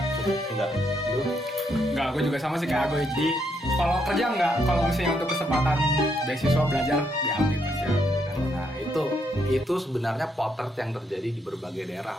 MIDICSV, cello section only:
0, 0, Header, 1, 2, 480
1, 0, Start_track
1, 0, Key_signature, -3, "minor"
1, 0, Tempo, 481928
1, 744, Time_signature, 4, 2, 24, 8
1, 3636, Tempo, 467290
1, 7476, Tempo, 493016
1, 9669, End_track
2, 0, Start_track
2, 0, Title_t, "Cello section"
2, 0, Program_c, 0, 48
2, 0, Note_on_c, 0, 48, 56
2, 172, Note_off_c, 0, 48, 0
2, 740, Note_on_c, 0, 43, 47
2, 1126, Note_off_c, 0, 43, 0
2, 1709, Note_on_c, 0, 38, 44
2, 2091, Note_off_c, 0, 38, 0
2, 2676, Note_on_c, 0, 48, 45
2, 3057, Note_off_c, 0, 48, 0
2, 3633, Note_on_c, 0, 48, 45
2, 4015, Note_off_c, 0, 48, 0
2, 4594, Note_on_c, 0, 47, 57
2, 4977, Note_off_c, 0, 47, 0
2, 5553, Note_on_c, 0, 48, 62
2, 5933, Note_off_c, 0, 48, 0
2, 6504, Note_on_c, 0, 41, 64
2, 6887, Note_off_c, 0, 41, 0
2, 7482, Note_on_c, 0, 43, 54
2, 7849, Note_off_c, 0, 43, 0
2, 7942, Note_on_c, 0, 43, 43
2, 8321, Note_off_c, 0, 43, 0
2, 8418, Note_on_c, 0, 48, 39
2, 8804, Note_off_c, 0, 48, 0
2, 9393, Note_on_c, 0, 43, 37
2, 9669, Note_off_c, 0, 43, 0
2, 9669, End_track
0, 0, End_of_file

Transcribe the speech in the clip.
Maksudnya enggak. Lu Enggak, aku juga sama sih kayak Agoy. Jadi kalau kerja enggak, kalau misalnya untuk kesempatan beasiswa belajar diambil pasti. diambil kan. Nah, itu itu sebenarnya potret yang terjadi di berbagai daerah.